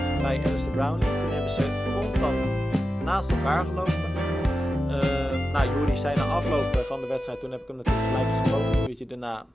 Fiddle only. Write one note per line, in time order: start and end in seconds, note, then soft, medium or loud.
0.00 0.22 F5 loud
0.20 0.75 C5 medium
1.04 1.29 D5 medium
1.29 1.61 E5 medium
1.59 2.04 D5 loud
2.02 2.16 B4 medium
2.16 2.98 C5 medium
3.86 4.13 D5 loud
4.18 4.43 D5 medium
5.01 5.28 F5 loud
5.32 5.58 F5 medium
6.16 6.42 D5 loud
6.44 6.75 D5 loud
6.74 7.59 B4 medium
7.85 8.47 A5 loud
8.46 8.87 E5 loud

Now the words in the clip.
bij Alistair Brownlee. Toen hebben ze constant naast elkaar gelopen. Ehm nou, Jury zei na afloop van de wedstrijd, toen heb ik hem natuurlijk gelijk gesproken, een uurtje daarna.